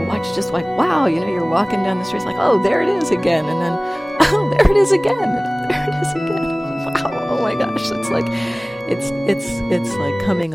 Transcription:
0.13 3.15 B1 medium
0.13 3.15 B2 soft
0.13 3.15 B4 medium
0.39 0.61 B3 soft
0.64 0.87 F#4 soft
0.91 1.35 D4 soft
1.42 1.64 B3 soft
1.68 1.89 F#4 soft
1.92 2.14 D4 soft
2.18 2.40 F#3 soft
2.44 2.66 B3 soft
2.69 2.91 F#4 soft
2.94 3.15 D4 soft
3.19 4.16 C#5 medium
3.44 3.66 B3 soft
3.69 3.91 F#4 soft
3.95 4.15 D4 soft
4.19 4.61 D3 medium
4.19 5.15 B4 medium
4.69 5.11 C#3 medium
5.19 5.60 B2 medium
5.19 6.12 F#5 loud
5.67 6.08 D3 medium
6.15 6.56 E3 medium
6.15 7.08 E5 loud
6.63 7.04 C#3 medium
7.12 7.51 B2 medium
7.12 8.02 D5 medium
7.58 7.97 A2 medium
8.04 8.44 A#2 medium
8.04 8.10 C#5 loud
8.11 8.16 D5 medium
8.17 9.86 C#5 loud
8.50 8.90 B2 medium
8.97 9.37 C#3 medium
9.44 9.83 A#2 medium
9.90 10.29 G2 medium
9.90 10.43 B4 medium
10.36 10.43 A2 medium

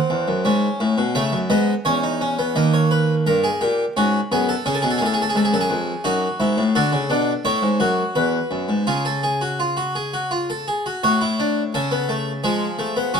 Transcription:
0.00 0.43 C4 medium
0.00 1.12 F#5 medium
0.10 0.27 E2 medium
0.28 0.44 F#2 medium
0.45 0.67 G#2 loud
0.45 1.13 C#4 medium
0.80 0.97 A2 medium
0.98 1.15 B2 loud
1.15 1.32 C#3 medium
1.15 1.37 A3 medium
1.15 1.37 E5 medium
1.32 1.50 F#2 medium
1.50 1.72 G#2 medium
1.50 1.72 B3 medium
1.50 1.72 D#5 medium
1.85 2.54 E2 medium
1.85 2.03 C#4 medium
1.85 2.55 C#5 medium
2.03 2.21 D#4 medium
2.21 2.39 C#4 medium
2.39 2.56 B3 medium
2.56 3.25 D#2 medium
2.56 3.93 A#3 medium
2.56 2.73 D#5 medium
2.74 2.91 C#5 medium
2.91 3.13 B4 medium
3.27 3.48 G2 medium
3.27 3.44 A#4 medium
3.44 3.61 G#4 medium
3.61 3.83 A#2 medium
3.61 3.83 G4 medium
3.97 4.19 G#2 medium
3.97 4.18 C#4 medium
3.97 4.18 F#4 medium
4.32 4.53 F#2 medium
4.32 4.53 B3 medium
4.32 4.49 G#4 medium
4.49 4.66 A4 medium
4.66 4.83 C#3 medium
4.66 6.01 C#4 medium
4.66 4.74 G#4 medium
4.75 4.82 A4 medium
4.82 5.00 B2 medium
4.82 4.90 G#4 medium
4.90 4.98 A4 medium
4.98 5.23 A2 medium
4.98 5.06 G#4 medium
5.06 5.13 A4 medium
5.14 5.22 G#4 medium
5.22 5.29 A4 medium
5.29 5.37 G#4 medium
5.35 5.52 G#2 medium
5.35 5.45 A4 medium
5.45 5.53 G#4 medium
5.53 5.70 F#2 medium
5.53 5.61 A4 medium
5.61 6.03 G#4 medium
5.70 5.91 F2 medium
6.04 6.26 F#2 medium
6.04 6.26 D#4 medium
6.04 6.72 F#4 medium
6.40 6.57 G#2 medium
6.40 6.61 E4 medium
6.57 6.74 A2 medium
6.75 6.92 D3 loud
6.75 6.97 F#4 medium
6.75 7.43 A4 medium
6.93 7.09 C#3 medium
7.10 7.31 B2 medium
7.10 7.32 D4 medium
7.45 7.62 A2 medium
7.45 7.66 E4 medium
7.45 8.12 C#5 medium
7.62 7.79 G#2 medium
7.80 8.01 F#2 medium
7.80 8.83 F#4 medium
8.15 8.37 E2 medium
8.15 8.85 B4 medium
8.51 8.68 F#2 medium
8.69 8.86 G#2 medium
8.87 10.64 C#3 medium
8.87 9.04 F4 medium
8.87 9.22 G#4 medium
9.05 9.23 A4 medium
9.23 9.41 G#4 medium
9.41 9.59 F#4 medium
9.60 9.77 F4 medium
9.77 9.95 F#4 medium
9.95 10.13 G#4 medium
10.14 10.31 F#4 medium
10.31 10.49 F4 medium
10.50 10.67 A4 medium
10.68 10.85 G#4 medium
10.86 11.02 F#4 medium
11.03 11.72 A2 medium
11.03 11.20 F#4 medium
11.03 11.72 C#5 medium
11.21 11.38 E4 medium
11.40 11.61 D4 medium
11.74 12.42 C#3 medium
11.74 11.91 C#4 medium
11.74 12.42 A4 medium
11.92 12.09 B3 medium
12.09 12.31 A3 medium
12.44 13.11 F3 medium
12.44 12.66 G#3 medium
12.44 13.11 G#4 medium
12.79 12.96 A3 medium
12.96 13.13 B3 medium
13.14 13.20 F#3 medium
13.14 13.20 C#4 medium
13.14 13.20 F#4 medium

